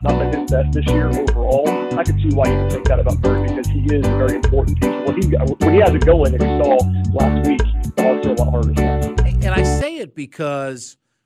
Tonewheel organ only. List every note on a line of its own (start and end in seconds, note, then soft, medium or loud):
0.09 0.18 F#3 medium
0.09 0.18 B3 medium
0.09 0.18 D4 medium
0.73 0.78 B2 medium
0.87 0.97 F#3 medium
0.87 0.97 B3 medium
0.87 0.97 D4 medium
1.11 1.17 B3 medium
1.11 1.17 D4 medium
1.52 1.57 B2 medium
1.66 1.75 F#3 medium
1.66 1.76 B3 medium
1.66 1.76 D4 medium
1.91 1.97 B2 medium
2.30 2.36 G2 medium
2.30 2.36 D3 medium
2.44 2.54 G3 medium
2.44 2.54 B3 medium
2.44 2.54 D4 medium
2.70 2.75 G2 medium
2.70 2.76 D3 medium
3.10 3.15 G2 medium
3.10 3.15 D3 medium
3.25 3.34 G3 medium
3.25 3.34 B3 medium
3.25 3.34 D4 medium
3.89 3.94 G2 medium
3.89 3.94 D3 medium
4.03 4.13 G3 medium
4.03 4.13 B3 medium
4.03 4.13 D4 medium
4.28 4.34 B3 medium
4.28 4.34 D4 medium
4.67 4.73 G2 medium
4.67 4.73 D3 medium
4.82 4.91 G3 medium
4.82 4.92 B3 medium
4.82 4.92 D4 medium
5.07 5.12 G2 medium
5.07 5.12 D3 medium
5.46 5.52 D2 medium
5.46 5.52 A2 medium
5.60 5.70 F#3 medium
5.60 5.70 A3 medium
5.60 5.70 D4 medium
5.86 5.92 D2 medium
5.86 5.92 A2 medium
6.25 6.31 D2 medium
6.25 6.31 A2 medium
6.39 6.49 F#3 medium
6.39 6.49 A3 medium
6.39 6.49 D4 medium
7.04 7.10 D2 medium
7.04 7.10 A2 medium
7.19 7.29 F#3 medium
7.19 7.29 A3 medium
7.19 7.29 D4 medium
7.45 7.50 A3 medium
7.45 7.50 D4 medium
7.85 7.90 D2 medium
7.85 7.90 A2 medium
7.98 8.08 F#3 medium
7.98 8.08 A3 medium
7.98 8.08 D4 medium
8.23 8.29 D2 medium
8.23 8.29 A2 medium
8.63 8.68 D2 medium
8.63 8.68 A2 medium
8.77 8.87 F#3 medium
8.77 8.87 A3 medium
8.77 8.87 D4 medium
9.02 9.08 D2 medium
9.02 9.08 A2 medium
9.41 9.47 D2 medium
9.41 9.47 A2 medium
9.56 9.66 F#3 medium
9.56 9.66 A3 medium
9.56 9.66 D4 medium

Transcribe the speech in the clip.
not been his best this year overall, I could see why you would think that about Murray because he is a very important piece. And when he when he has it going, as you saw last week, the Hawks are a lot harder stuff. And I say it because